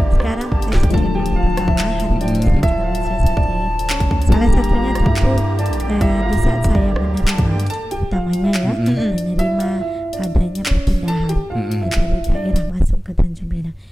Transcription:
Already playing: accordion D3 A#3 G4, felt piano G3 A#3 D4 G4
0.00 808-style bass G1, grand piano D4 D5
0.20 808-style bass D2, cross-stick
0.41 closed hi-hat
0.52 808-style bass G1, flute A5, kick
0.62 closed hi-hat
0.73 flute G5, snare
0.83 808-style bass G1, kick, closed hi-hat
0.90 808-style bass D1, felt piano F3 A3, accordion F3, grand piano A5, flute A5, kick, closed hi-hat
0.94 felt piano D3, grand piano A4, closed hi-hat
1.15 grand piano G4 G5
1.26 closed hi-hat
1.36 grand piano F4 F5
1.47 808-style bass C#1
1.57 808-style bass D1, cross-stick, closed hi-hat
1.68 808-style bass D1, grand piano E4 E5, kick
1.78 clap, closed hi-hat
2.00 closed hi-hat
2.21 grand piano D4 D5, flute G5, closed hi-hat
2.28 closed hi-hat
2.35 closed hi-hat
2.42 flute F5, closed hi-hat
2.63 808-style bass D1, grand piano E4 E5, flute A5, kick, closed hi-hat
2.84 grand piano F4 F5
2.95 closed hi-hat
3.05 grand piano E4 E5
3.26 closed hi-hat
3.37 808-style bass D1, grand piano D4 D5, kick
3.79 closed hi-hat
3.90 grand piano C#4 C#5, clap
4.00 808-style bass F1, kick, closed hi-hat
4.11 808-style bass D2, kick
4.22 closed hi-hat
4.29 808-style bass G1, accordion D3 A#3 G4, felt piano G3 A#3, grand piano A4 A5, flute A#5, kick, closed hi-hat
4.33 felt piano D4 G4
4.53 grand piano G4 G5
4.64 closed hi-hat
4.74 grand piano F4 F5
4.85 808-style bass A1
4.95 808-style bass G1, cross-stick, closed hi-hat
5.06 808-style bass G2, grand piano E4 E5, kick
5.17 clap, closed hi-hat
5.38 closed hi-hat
5.59 grand piano D4 D5, flute A5, closed hi-hat
5.66 808-style bass A#1, closed hi-hat
5.73 closed hi-hat
5.80 flute G5, closed hi-hat
6.01 808-style bass G1, grand piano E4 E5, flute A#5, kick, closed hi-hat
6.22 grand piano F4 F5
6.33 808-style bass A#2, closed hi-hat
6.43 grand piano E4 E5
6.64 808-style bass F1, kick, closed hi-hat
6.75 808-style bass G1, grand piano D4 D5, kick
6.96 808-style bass D2, cross-stick
7.17 closed hi-hat
7.28 flute A5, clap
7.38 808-style bass G2, kick, closed hi-hat
7.49 flute G5
7.60 closed hi-hat
7.66 grand piano A5, closed hi-hat
7.70 grand piano A4, closed hi-hat
7.74 closed hi-hat
7.91 grand piano G4 G5, closed hi-hat
8.12 grand piano F4 F5
8.33 closed hi-hat
8.44 grand piano E4 E5
8.54 clap, closed hi-hat
8.86 closed hi-hat
8.97 grand piano D4 D5
9.18 closed hi-hat
9.39 grand piano E4 E5, closed hi-hat
9.60 grand piano F4 F5, closed hi-hat
9.81 grand piano E4 E5
10.13 grand piano D4 D5, closed hi-hat
10.24 closed hi-hat
10.55 closed hi-hat
10.66 grand piano C#4 C#5, clap
10.87 open hi-hat
11.08 grand piano A4 A5, closed hi-hat
11.29 grand piano G4 G5, closed hi-hat
11.50 grand piano F4 F5
11.71 closed hi-hat
11.82 grand piano E4 E5
11.93 clap, closed hi-hat
12.24 closed hi-hat
12.35 grand piano D4 D5
12.56 closed hi-hat

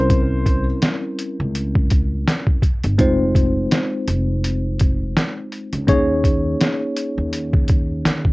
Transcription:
Already playing: upright bass C2, tine electric piano G3 C4 C#4 E4 A#4, felt piano C5
0.10 kick, closed hi-hat
0.46 kick, closed hi-hat
0.82 snare, closed hi-hat
1.18 closed hi-hat
1.40 upright bass C#2
1.55 closed hi-hat
1.75 kick
1.90 kick, closed hi-hat
2.28 snare, closed hi-hat
2.47 kick
2.62 kick, closed hi-hat
2.84 upright bass G1, closed hi-hat
2.98 upright bass F1, tine electric piano G#3 C4 D#4 F4 C5, kick, closed hi-hat
3.35 kick, closed hi-hat
3.72 snare, closed hi-hat
4.08 upright bass F1, closed hi-hat
4.44 closed hi-hat
4.79 kick, closed hi-hat
5.17 snare, closed hi-hat
5.52 closed hi-hat
5.73 upright bass C#2, closed hi-hat
5.87 upright bass D#2, tine electric piano A#3 C#4 D#4 G#4 C#5, kick, closed hi-hat
6.24 kick, closed hi-hat
6.61 snare, closed hi-hat
6.96 closed hi-hat
7.18 upright bass D#2
7.33 closed hi-hat
7.53 kick
7.68 kick, closed hi-hat
8.05 upright bass D#3, snare, closed hi-hat
8.25 kick

